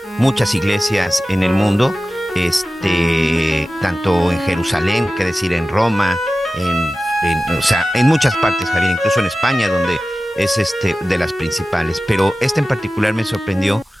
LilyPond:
\new Staff \with { instrumentName = "Viola" } { \time 4/4 \key gis \minor \tempo 4 = 87 <gis gis'>8 b'16 ais'16 gis'8 cis''16 b'16 fis16 gis'16 fis'16 gis'16 ais'16 fis'8 dis'16 | e16 b8 dis'16 cis'16 e'16 dis'8 cis'8 e'16 fis'16 gis'16 e'16 fis'8 | \key e \lydian gis'16 ais'16 b'8 cis''16 dis''16 e''8 gis''8. e''16 e''16 fis''16 gis''16 fis''16 | <e' e''>8 fis''8 cis''16 dis''16 e''16 dis''16 cis''16 b'16 ais'8 cis''8 ais'16 gis'16 |
fis'8 ais'16 gis'16 fis'16 ais'16 b'16 ais'16 gis'16 fis'16 e'8 dis'8 cis'8 | }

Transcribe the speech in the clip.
muchas iglesias en el mundo, este, tanto en Jerusalén, que decir en Roma, en, en- o sea, en muchas partes, Javier, incluso en España, donde es este de las principales. Pero esta en particular me sorprendió